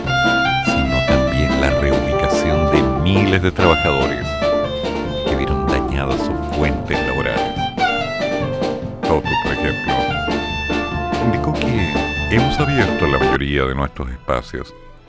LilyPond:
<<
  \new Staff \with { instrumentName = "Violin" } { \time 4/4 \key d \minor \tempo 4 = 143 f''4 g''8 f''8 e''8 d''8 e''4 | \tuplet 3/2 { d''16 e''16 d''4~ } d''2~ d''8 r8 | r8 f''4 e''8 e''8 d''8 c''8 bes'8 | c''8 r2. r8 |
r8 a''8.~ a''32 a''32 g''8 g''8 f''8 e''8 d''8 | c''8 r4. \tuplet 3/2 { a''16 bes''16 a''4~ } a''8 g''8 | f''8 a''2~ a''8 r4 | a''4. g''8 f''8 a''4. | }
  \new Staff \with { instrumentName = "Trombone" } { \time 4/4 \key d \minor r1 | r4 g'8 f'8 g'4 f'4 | r1 | r8 g'4. f'8 e'8 f'4~ |
f'16 r2. r8. | r1 | r4. d'8 f'4.~ f'16 r16 | r2. r8 g'8 | }
  \new Staff \with { instrumentName = "Upright piano" } { \time 4/4 \key d \minor r8 <g c' e'>16 r8. <g c' e'>16 r8. <g c' e'>16 r8. <g c' e'>16 r16 | r8 <a d' f'>16 r8. <a d' f'>16 r8. <a d' e'>16 r8. <a d' f'>16 r16 | r8 <a d' f'>16 r8. <a d' f'>16 r8. <d' f'>16 <a d' f'>16 r8 <d' f'>16 <a d' f'>16 | r8 <a d' f'>16 r8. <a d' e'>16 r8. <d' f'>16 <a d' e'>16 r8 <d' f'>16 <a d' f'>16 |
r8 <bes d' g'>16 r8. <bes d' g'>16 r8. <d' g'>16 <bes d' g'>16 r8 <d' g'>16 <bes d' g'>16 | r8 <bes d' g'>16 r8. <bes d' g'>16 r8. <d' g'>16 <bes d' g'>16 r8 <d' g'>16 <bes d' g'>16 | r8 <a d' f'>16 r8. <a d' f'>16 r8. <d' f'>16 <a d' f'>16 r8 <d' f'>16 <a d' f'>16 | r8 <a d' g'>16 r8. <a d' f'>16 r8. <d' g'>16 <a d' f'>16 r8 <d' f'>16 <a d' g'>16 | }
  \new Staff \with { instrumentName = "Double bass" } { \clef bass \time 4/4 \key d \minor c,4 c,8 r8 c,4 c,4 | d,4 d,8 r8 d,4 d4 | d,4 d,8 r8 d,8 d,16 r16 d,4 | d,4 d,8 r8 d,8 d,16 r16 d,4 |
g,,4 g,,8 r8 g,,8 g,,16 r16 g,,4 | g,,4 g,,8 r8 g,,8 g,,16 r16 g,,4 | d,4 d,8 r8 d,8 d,16 r16 d,4 | d,4 d,8 r8 d,8 d,16 r16 d,4 | }
  \new DrumStaff \with { instrumentName = "Drums" } \drummode { \time 4/4 bd8 sn16 sn16 bd8 sn8 bd16 sn16 sn8 <bd sn>16 sn16 sn16 sn16 | bd8 sn16 sn16 bd8 sn8 bd16 sn16 sn8 bd16 sn16 sn16 sn16 | bd16 sn16 sn8 bd8 sn8 bd8 sn8 bd16 sn16 sn16 sn16 | bd16 sn16 sn8 <bd sn>8 sn8 bd8 sn8 bd16 sn16 sn16 sn16 |
bd16 sn16 sn16 sn16 bd8 sn8 bd8 sn8 <bd sn>8 sn16 sn16 | bd16 sn16 sn8 bd8 sn8 bd8 sn8 <bd sn>8 sn16 sn16 | bd8 sn16 sn16 bd8 sn8 bd8 sn8 <bd sn>8 sn16 sn16 | bd16 sn16 sn8 bd8 sn8 bd8 sn8 bd8 sn16 sn16 | }
>>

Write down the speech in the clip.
sino también la reubicación de miles de trabajadores que vieron dañadas sus fuentes laborales. Totus, por ejemplo, indicó que hemos abierto la mayoría de nuestros espacios